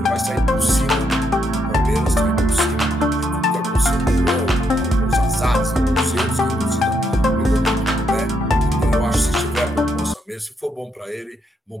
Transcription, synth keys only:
X:1
M:4/4
L:1/8
Q:1/4=142
K:Am
V:1 name="Synth keys"
[A,,G,A,C] G, A, C2 C A, G, | D, F, A, D2 D A, F, | F, A, C F2 F C A, | A,, G, A, C2 C A, G, |
A,, G, A, C2 C A, G, | D, F, A, D2 D A, F, |]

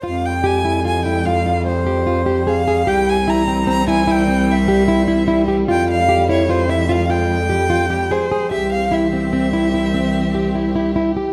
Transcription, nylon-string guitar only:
X:1
M:7/4
L:1/8
Q:1/4=148
K:Fm
V:1 name="Nylon-string guitar"
F2 G =E F E F F2 G F G A A | G2 =E C C E E C2 G E E E G | F2 G =E F E F F2 G F G A A | G2 =E C C E E C2 G E E E G |]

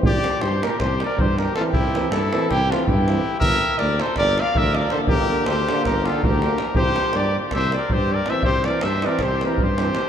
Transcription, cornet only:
X:1
M:9/8
L:1/8
Q:3/8=107
K:Cmix
V:1 name="Cornet"
d2 c B c d c B A | G2 A2 G F G3 | e2 d c d f e d c | B2 c2 B A B3 |
c2 d z e d c d e | c d e d c B c3 |]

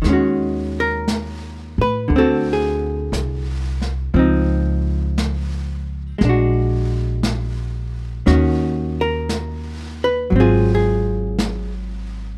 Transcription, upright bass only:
X:1
M:4/4
L:1/8
Q:"Swing" 1/4=58
K:Ebdor
V:1 name="Upright bass" clef=bass
E,,3 =A,, =D,,2 C,,2 | D,,4 B,,,4 | E,,4 A,,,4 |]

